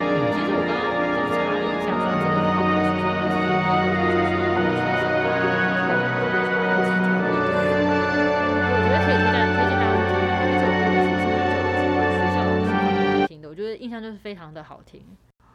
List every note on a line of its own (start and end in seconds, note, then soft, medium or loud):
0.00 0.48 F2 medium
0.00 1.84 F2 soft
0.00 0.51 D3 soft
0.00 0.75 F3 soft
0.00 0.51 G#3 soft
0.00 0.49 A#3 medium
0.00 0.08 D4 soft
0.00 0.52 D4 medium
0.00 0.21 G#4 medium
0.00 0.50 A#4 medium
0.00 0.50 A#4 soft
0.00 0.18 A#4 soft
0.00 0.50 D5 medium
0.00 0.52 D5 medium
0.00 0.18 F5 soft
0.00 0.18 G#5 soft
0.08 0.44 D4 soft
0.17 0.35 G#4 soft
0.17 0.35 D5 soft
0.17 0.35 A#5 soft
0.31 0.66 G#3 soft
0.31 0.52 G#5 soft
0.35 0.52 A#4 soft
0.35 0.52 F5 soft
0.51 1.85 F2 medium
0.51 1.85 D3 medium
0.51 1.86 G#3 medium
0.51 1.85 A#3 medium
0.51 1.52 A#3 medium
0.51 0.68 G#4 soft
0.51 1.50 A#4 medium
0.51 1.52 A#4 medium
0.51 1.85 A#4 medium
0.51 1.86 A#4 soft
0.51 0.68 D5 soft
0.51 1.86 D5 medium
0.51 0.67 A#5 soft
0.68 0.85 A#4 soft
0.68 0.85 F5 soft
0.68 0.85 G#5 soft
0.75 1.10 F3 soft
0.85 1.02 G#4 soft
0.85 1.02 D5 soft
0.85 1.02 A#5 soft
0.98 1.33 D4 soft
0.98 1.18 A#4 soft
0.98 1.18 G#5 soft
1.02 1.18 F5 soft
1.17 1.54 G#4 medium
1.17 1.34 G#4 soft
1.17 1.34 D5 soft
1.17 1.36 A#5 soft
1.34 1.52 A#4 soft
1.34 1.52 F5 soft
1.34 1.53 G#5 soft
1.40 1.78 D4 soft
1.50 1.69 G#4 soft
1.50 1.69 D5 soft
1.54 1.71 A#5 soft
1.64 1.88 G#3 soft
1.69 1.88 A#4 soft
1.69 1.88 F5 soft
1.69 1.89 G#5 soft
1.86 3.23 F#2 medium
1.86 4.54 F#2 medium
1.86 3.26 D#3 medium
1.86 3.26 F#3 medium
1.86 3.24 A#3 medium
1.86 2.22 A#3 medium
1.86 2.04 F#4 soft
1.86 2.21 A#4 medium
1.86 2.22 A#4 medium
1.86 2.97 A#4 medium
1.86 3.24 A#4 medium
1.86 2.04 D#5 soft
1.86 2.97 D#5 medium
1.90 2.06 A#5 medium
2.05 2.24 A#4 soft
2.05 2.24 F#5 soft
2.05 2.25 F#5 soft
2.12 2.50 D#3 medium
2.23 3.27 D#4 medium
2.23 2.41 F#4 soft
2.23 3.26 D#5 medium
2.23 2.42 D#5 soft
2.23 3.25 D#5 medium
2.23 2.43 A#5 soft
2.36 2.73 D#4 soft
2.36 2.58 F#5 soft
2.41 2.59 A#4 soft
2.41 2.60 F#5 soft
2.57 2.74 F#4 soft
2.57 2.96 F#4 medium
2.57 2.74 D#5 soft
2.57 2.76 A#5 soft
2.74 2.92 A#4 soft
2.74 2.93 F#5 soft
2.74 2.94 F#5 soft
2.80 3.17 D#4 medium
2.91 3.09 F#4 soft
2.91 3.09 D#5 soft
2.91 3.11 A#5 soft
3.04 3.40 F#3 soft
3.09 3.26 A#4 medium
3.09 3.26 F#5 soft
3.09 3.27 F#5 soft
3.26 4.54 F#2 medium
3.26 4.41 D#3 medium
3.26 4.41 F#3 medium
3.26 4.41 A#3 medium
3.26 3.42 F#4 soft
3.26 3.92 F#4 medium
3.26 4.54 A#4 medium
3.26 4.41 A#4 medium
3.26 3.42 D#5 soft
3.26 4.54 D#5 medium
3.26 3.93 F#5 medium
3.26 3.92 F#5 medium
3.26 3.42 A#5 medium
3.42 3.59 A#4 soft
3.42 3.59 F#5 soft
3.48 3.83 D#3 soft
3.58 3.75 F#4 soft
3.58 3.75 D#5 soft
3.58 3.76 A#5 soft
3.70 4.05 D#4 soft
3.76 3.92 A#4 soft
3.76 3.92 F#5 soft
3.91 4.58 F4 medium
3.91 4.26 F#4 medium
3.91 4.07 F#4 medium
3.91 4.07 D#5 medium
3.91 4.57 F5 medium
3.91 4.58 F5 medium
3.91 4.07 A#5 soft
4.07 4.24 A#4 soft
4.07 4.24 F#5 soft
4.07 4.25 F#5 soft
4.13 4.49 D#4 medium
4.23 4.41 F#4 soft
4.23 4.41 D#5 soft
4.23 4.41 A#5 soft
4.34 4.57 F#3 medium
4.40 4.57 A#4 soft
4.40 4.57 F#5 soft
4.40 4.56 F#5 soft
4.56 5.85 B1 medium
4.56 7.22 B1 medium
4.56 5.87 D#3 medium
4.56 5.87 F#3 medium
4.56 5.88 B3 medium
4.56 5.24 D#4 medium
4.56 5.87 A#4 medium
4.56 5.88 A#4 medium
4.56 4.73 B4 medium
4.56 4.73 D#5 medium
4.56 5.25 D#5 medium
4.56 5.23 D#5 medium
4.56 5.86 F#5 medium
4.56 4.73 F#5 medium
4.73 4.91 A#4 medium
4.73 4.91 D#5 soft
4.73 4.91 F#5 medium
4.79 5.14 F#2 medium
4.89 5.07 B4 soft
4.89 5.06 D#5 medium
4.89 5.07 F#5 medium
5.01 5.36 F#4 medium
5.06 5.23 A#4 soft
5.06 5.23 D#5 medium
5.06 5.24 F#5 soft
5.22 5.89 C#4 medium
5.22 5.58 A#4 medium
5.22 5.38 B4 soft
5.22 5.89 C#5 medium
5.22 5.91 C#5 medium
5.22 5.38 D#5 medium
5.22 5.38 F#5 medium
5.39 5.56 A#4 medium
5.39 5.56 D#5 medium
5.39 5.56 F#5 medium
5.44 5.80 F#4 medium
5.55 5.72 B4 medium
5.55 5.73 D#5 soft
5.55 5.73 F#5 medium
5.66 6.02 F#3 medium
5.71 5.89 A#4 medium
5.71 5.89 D#5 medium
5.71 5.90 F#5 medium
5.88 7.18 B1 medium
5.88 7.20 D#3 medium
5.88 7.20 F#3 medium
5.88 7.19 B3 medium
5.88 6.87 B3 medium
5.88 7.19 A#4 medium
5.88 7.20 A#4 medium
5.88 6.05 B4 medium
5.88 6.89 B4 medium
5.88 6.05 D#5 medium
5.88 7.18 F#5 medium
5.88 6.04 F#5 medium
6.05 6.22 A#4 medium
6.05 6.22 D#5 medium
6.05 6.23 F#5 soft
6.11 6.47 F#2 medium
6.22 6.39 B4 medium
6.22 6.40 D#5 medium
6.22 6.39 F#5 medium
6.33 6.69 F#4 medium
6.39 6.56 A#4 soft
6.39 6.56 D#5 medium
6.39 6.56 F#5 soft
6.55 6.91 A#4 medium
6.55 6.71 B4 medium
6.55 6.72 D#5 medium
6.55 6.71 F#5 medium
6.71 6.89 A#4 medium
6.71 6.88 D#5 soft
6.71 6.89 F#5 medium
6.78 7.13 F#4 medium
6.88 7.05 B4 soft
6.88 7.06 D#5 soft
6.88 7.05 F#5 soft
6.99 7.22 F#3 medium
7.05 7.22 A#4 medium
7.05 7.22 D#5 medium
7.05 7.23 F#5 soft
7.20 12.63 F#2 medium
7.20 8.57 F#2 medium
7.20 8.61 F#3 medium
7.20 8.58 A3 medium
7.20 8.61 D4 medium
7.20 8.57 D4 medium
7.20 7.84 A4 medium
7.20 8.58 A4 medium
7.20 9.91 A4 medium
7.20 8.56 D5 medium
7.20 7.52 D5 medium
7.20 8.63 D5 medium
7.20 7.90 D5 medium
7.20 8.57 A5 medium
7.44 7.80 F#3 medium
7.54 7.89 C5 medium
7.67 8.03 D4 medium
7.88 8.27 A4 medium
7.88 8.23 D5 medium
7.88 8.60 F#5 medium
8.12 8.51 D4 medium
8.24 8.62 C5 medium
8.24 8.60 D5 medium
8.37 8.75 A3 medium
8.60 9.92 F#2 medium
8.60 9.94 F#3 medium
8.60 9.93 A3 medium
8.60 9.94 D4 medium
8.60 9.62 A4 medium
8.60 9.93 A4 medium
8.60 8.94 C5 medium
8.60 9.11 D5 medium
8.60 9.93 F#5 medium
8.60 8.95 F#5 medium
8.60 9.62 A5 medium
8.60 9.64 A5 medium
8.84 9.20 F#3 soft
8.94 9.94 D5 medium
8.94 9.29 G5 medium
9.07 9.42 D4 medium
9.28 9.64 A4 medium
9.28 9.65 D5 medium
9.28 9.96 F#5 medium
9.49 9.86 D4 medium
9.62 9.96 G4 medium
9.62 9.99 A#4 medium
9.62 9.96 G5 medium
9.62 9.95 G5 medium
9.73 9.96 A3 medium
9.95 11.28 F#2 medium
9.95 12.50 F#3 medium
9.95 12.50 C4 medium
9.95 12.50 D4 medium
9.95 12.28 F#4 medium
9.95 12.50 A4 medium
9.95 10.66 C5 medium
9.95 10.29 D5 medium
9.95 11.29 F#5 medium
9.95 12.28 F#5 medium
9.95 10.66 A5 medium
10.18 10.55 F#3 medium
10.30 10.64 C5 medium
10.41 10.78 D4 medium
10.63 11.00 A4 medium
10.63 11.29 A4 medium
10.63 11.96 D5 medium
10.63 11.34 D5 medium
10.63 10.99 A#5 medium
10.86 11.23 D4 medium
10.97 12.49 A5 medium
11.09 11.45 A3 medium
11.30 12.63 F#2 medium
11.30 11.96 A4 medium
11.30 11.67 A4 medium
11.30 11.98 A5 medium
11.55 11.90 F#3 soft
11.65 12.00 A#4 medium
11.77 12.12 D4 medium
11.97 12.35 A4 medium
11.97 12.34 C5 medium
11.97 12.64 D5 medium
11.97 12.66 A5 medium
12.20 12.57 D4 medium
12.32 12.65 A4 medium
12.44 12.67 A3 medium
12.65 13.27 G2 medium
12.65 13.27 D3 medium
12.65 13.27 A#3 medium
12.65 13.27 D4 medium
12.65 13.27 G4 medium
12.65 13.27 A#4 medium
12.65 13.03 A#4 medium
12.65 13.27 D5 medium
12.65 13.27 G5 medium
12.90 13.27 D3 medium
13.01 13.27 C5 medium
13.14 13.27 D4 soft